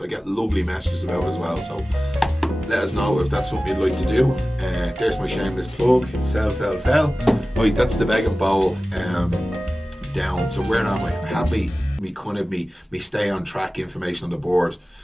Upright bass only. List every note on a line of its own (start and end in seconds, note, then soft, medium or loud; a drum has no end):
0.49 0.84 D#2 medium
0.85 1.20 F2 medium
1.21 1.55 F#2 medium
1.55 1.89 G#2 medium
1.90 2.25 C#2 medium
2.26 2.61 D#2 medium
2.61 2.95 F2 medium
2.96 3.31 C#2 medium
3.32 3.66 G#1 medium
3.67 4.01 D#2 medium
4.02 4.36 C2 medium
4.37 4.72 A#1 medium
4.73 4.94 G#1 medium
4.95 muted upright bass stroke soft
5.08 5.42 F#1 medium
5.43 5.78 A#1 medium
5.79 6.13 C2 medium
6.14 6.48 C#2 medium
6.49 6.84 D#2 medium
6.85 7.18 F2 medium
7.19 7.40 A#2 medium
7.42 muted upright bass stroke soft
7.55 7.90 G#2 medium
7.91 8.25 E2 medium
8.26 8.61 F2 medium
8.62 8.96 G2 medium
8.97 9.31 G#2 medium
9.32 9.66 F#2 medium
9.67 10.01 D#2 medium
10.01 10.37 C#2 medium
10.37 10.72 C2 medium
10.73 11.08 A#1 medium
11.08 11.43 F2 medium
11.44 11.78 D#2 medium
11.79 11.99 C#2 medium